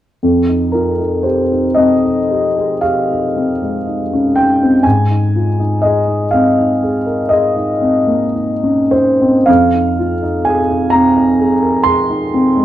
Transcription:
grand piano
0.23 F2
0.49 D#4
0.72 F4 A#4
0.99 D#4
1.23 G4 C5
1.52 D#4
1.75 C4 D#5
2.04 D#4
2.31 G4
2.57 G#4
2.81 G4 F5
3.11 D#4
3.36 C4
3.62 G#3
3.87 D#4
4.13 C#4
4.36 D#4 G5
4.63 C4
4.83 G#2 G#5
5.10 D#4
5.36 F4
5.59 D#4
5.82 G#4 D#5
6.08 D#4
6.31 C4 F5
6.58 D#4
6.82 G#4
7.06 A#4
7.29 G#4 D#5
7.56 D#4
7.81 C4
8.07 A#3
8.35 D#4
8.63 C#4
8.91 D#4 C5
9.21 C4
9.46 F2 F5
9.74 D#4
9.99 F4
10.23 D#4
10.45 G#4 G#5
10.69 D#4
10.90 C4 A#5
11.17 D#4
11.39 G#4
11.62 A#4
11.84 G#4 C6
12.10 D#4
12.34 C4
12.56 G#3

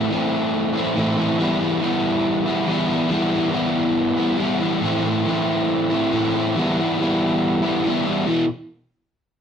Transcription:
overdriven electric guitar
Already playing: A3 C4 E4
0.10 E3 A3 C4
0.14 E4
0.74 C4 E4
0.79 A3
0.95 A2 E3 A3 C4
1.00 E4
1.17 C4 E4
1.21 A3
1.38 E3 G3 B3
1.43 E4
1.60 B3 E4
1.65 G3
1.80 E3 G3 B3
1.86 E4
2.45 B3 E4
2.50 G3
2.67 E3 G3 B3
2.71 E4
2.88 B3 E4
2.93 G3
3.09 E3 G3 B3
3.14 E4
3.31 B3 E4
3.36 G3
3.51 E3 G3 B3
3.55 E4
4.17 B3 E4
4.22 G3
4.38 E3 G3 B3
4.43 E4
4.60 B3 E4
4.64 G3
4.81 A2 E3 A3
4.85 C4 E4
5.03 C4 E4
5.07 A3
5.25 E3 A3 C4
5.30 E4
5.90 C4 E4
5.95 A3
6.12 A2 E3 A3 C4
6.17 E4
6.34 A3 C4 E4
6.56 E3 G3 B3
6.60 E4
6.78 B3 E4
6.82 G3
6.99 E3 G3 B3
7.04 E4
7.62 B3 E4
7.67 G3
7.84 E3 G3 B3
7.89 E4
8.05 B3 E4
8.09 G3
8.26 E2 B2 E3

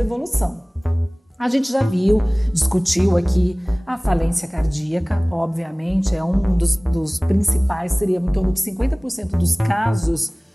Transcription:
analog synth bass
0.34 A1
0.75 E2
0.85 E2
1.81 A2
2.08 G#1
2.19 A1
2.61 C2
2.88 E2
2.99 E2
3.25 C2
3.68 A1
4.04 G1
4.21 G#1
4.58 A1
5.00 E2
5.11 E2
5.89 A1
6.06 A1
6.33 G#1
6.44 A1
6.85 C2
7.12 E2
7.22 E2
7.48 C2
7.90 A1
8.27 G1
8.43 G#1
8.80 A1
9.23 E2
9.33 E2
9.60 A2
9.85 A2
10.02 A1

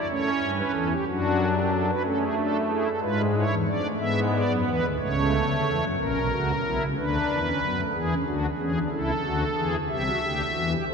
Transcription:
pipe organ
0.09 A3 C#4 C#5
0.41 G2 G3
0.58 B4
0.74 E2 E3 A4
0.90 G4
1.06 F#2 F#3 D4 F#4
1.56 G4
1.72 A4
1.88 B4
2.04 A3 C#4 A4
2.20 G#4
2.37 D4 A4
2.69 E4 G#4
2.85 A4
3.01 G#2 G#3 F4 B4
3.34 E4 C#5
3.50 E2 E3
3.66 F2 F3 D4 D5
3.83 A3
3.99 G#2 G#3 B3 E5
4.32 D5
4.48 F#2 F#3
4.65 E2 E3 B4
4.82 D2 D3
4.99 C#2 C#3 A3 C#5
5.48 D2 D3
5.65 E2 E3
5.82 F#2 F#3
5.98 A#1 A#2 C#4 A#4
6.14 B1 B2
6.31 C#2 C#3 F#4
6.64 B1 B2 E4
6.80 C#2 C#3
6.97 D2 D3 D4 B4
7.29 E2 E3
7.46 C#4
7.62 F#2 F#3 B3
7.78 A3
7.94 E2 E3 B3 G#4
8.10 C#4
8.26 D2 D3 D4 F#4
8.58 E2 E3 C#4 G#4
8.74 D4
8.91 C#2 C#3 E4 A4
9.23 D2 D3 F#4
9.56 E2 E3 G#4
9.88 C2 C3 G4 E5
10.05 F#4
10.21 D2 D3 G4
10.54 E2 E3 F#4
10.70 G4
10.87 C2 C3 A4 C5

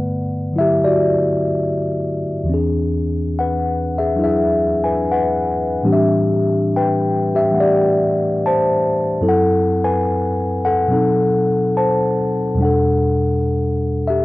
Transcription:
tine electric piano
Already playing: G2 D3 A3 B3 B4 F#5
0.53 D3 F#3 E4
0.58 G4 E5
0.84 F#4 D5
2.43 E2 E3
2.49 C4 D4
2.54 G#4
3.39 B4 F#5
3.98 G#4 E5
4.16 F#3 D4 E4 G#4
4.24 G#4 E5
4.84 B4 G#5
5.12 B4 F#5
5.83 A2 E3 G3 C4 D4 G4
5.93 G4 E5
6.76 B4 G5
7.35 G4 E5
7.51 E3 A3 F#5
7.60 G4 D5
8.46 C5 A5
9.21 F#2 F#3 C4 E4 A4
9.29 A4 F#5
9.84 B4 G#5
10.65 A4 F#5
10.88 B2 F#3 C4
10.93 D#4 A4
11.77 C5 A5
12.54 E2 B2
12.58 G3 D4
12.62 A4 F#5
14.08 G4 E5

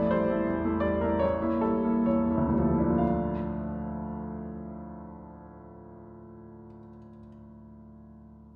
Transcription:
grand piano
Already playing: A3 E4 D5
0.11 G3 C5
0.30 A3 E4
0.47 E2
0.65 A3 E4
0.80 G3 D5
1.01 A3 E4 A#4
1.19 A1 C#5
1.42 A#3 E4
1.61 G3 A4
1.85 A#3 E4
2.06 E2 C#5
2.30 A#3 E4
2.37 D2
2.48 A2
2.53 G3
2.58 F3
2.68 A3
2.77 A#3 D4 E4
2.89 F4
2.98 F5

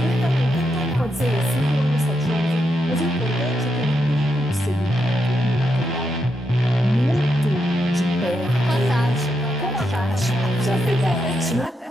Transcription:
distorted electric guitar
Already playing: B1
0.28 C2
0.55 E2
0.94 B1
1.20 B1
1.60 D2
2.26 E2
2.92 F2
3.19 B1
3.84 D2
4.50 G2
4.90 B1
5.57 C2
5.83 E2
6.23 B1
6.50 B1
7.16 D2
7.55 F2
8.22 G2
8.48 B1
9.14 D2
9.81 G2
10.20 B1
10.86 C2
11.13 E2
11.54 B1

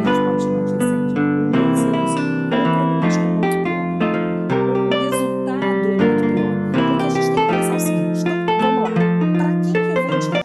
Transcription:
hollow-body jazz guitar
0.05 G2 D3 B3 F4 B4
0.80 B3
1.16 D3
1.53 C3 E3 A#3 C4 E4
1.77 A#3
1.94 E4
2.17 D4
2.52 A#3 C4 E4
2.65 E3
3.02 F2 F3 A3 D#4 F4
3.43 G4
3.65 F4
4.00 A3 D#4 F4
4.14 F3
4.50 C3 G3 G4 A#4
4.75 G4
4.91 D5
5.12 C5
5.62 G3
5.99 G2 D3 A#3 F4 A#4
6.23 A#3
6.37 F4
6.74 C3 E3 A#3 C4
6.78 E4
7.00 G4
7.15 G4
7.37 A4
7.49 F3 A3 D#4
7.53 G4
7.72 D#4
7.86 D#4
8.26 F4
8.48 A4
8.59 A3 A4
8.85 A#4
8.96 F3
9.00 A4
9.21 D#4
9.35 F4
9.75 A4
9.96 C5
10.09 D#3 C5
10.32 F3 D5

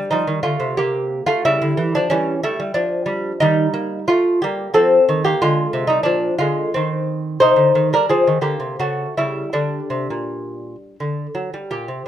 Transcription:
lute
Already playing: G3 D4
0.11 F3 G3 D#4
0.27 D#3
0.43 D3 A3 F4
0.60 C3
0.77 A#3 G4
1.26 A3 F4
1.45 C#3 G3 E4
1.62 D3
1.77 E3
1.95 F3 D4
2.10 E3 G3 C#4
2.43 G3 A3 E4
2.60 G3
2.74 F3 D4
3.06 G3
3.40 D#3 G3 D#4
3.74 A#3
4.08 A3 F4
4.42 G3 A#3 G4
4.74 F3 C4 A4
5.09 D#3
5.24 A#3 G4
5.42 D3 G#3 F4
5.73 C3
5.87 G3 D#4
6.03 A#2 F3 D4
6.38 D3 G#3 F4
6.74 D#3 C4
7.40 C3 D#4 C5
7.56 D3
7.75 D#3
7.93 G3 D4 A#4
8.09 F3 C4 G#4
8.27 D#3
8.41 D3 A#3 G4
8.60 C3
8.79 C#3 A3 F#4
9.17 C#3 G3 E4
9.53 D3 G3 D4
9.90 C3
10.10 A#2
11.00 D3
11.35 F#3
11.54 G3
11.71 A#2 G4
11.88 C3

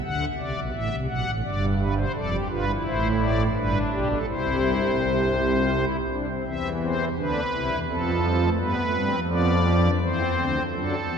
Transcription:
pipe organ
0.03 D2 D3 F#5
0.38 C2 C3 D5
0.55 B1 B2
0.74 A1 A2 E5
0.91 C2 C3
1.09 B1 B2 F#5
1.26 A1 A2
1.44 G1 G2 D5
1.79 B4
1.97 C5
2.14 F1 F2 A4 D5
2.32 G4
2.50 G1 G2 F4 B4
2.67 E4
2.85 A1 A2 C5
3.21 D5
3.56 G1 G2 D4 B4
3.92 B1 B2 G4
4.10 A4
4.28 C2 C3 E4 C5
5.01 C4
5.19 D4
5.37 E4
5.55 F4
5.74 E4
6.11 D4
6.29 C4
6.47 E2 E3 C4 E5
6.83 C4 C5
7.18 D2 D3 D4 B4
7.54 C2 C3 E4
7.71 E2 E3
7.89 F2 F3 C4 A4
8.24 G3
8.41 A3
8.60 G2 G3 B3 B4
8.77 A3
8.94 G2 G3 C4
9.12 F2 F3
9.30 B3 D5
9.65 C4
9.83 D4
10.01 E2 E3 C4 C5
10.37 D2 D3
10.73 F#2 F#3 D4 A4
11.08 E2 E3 B3

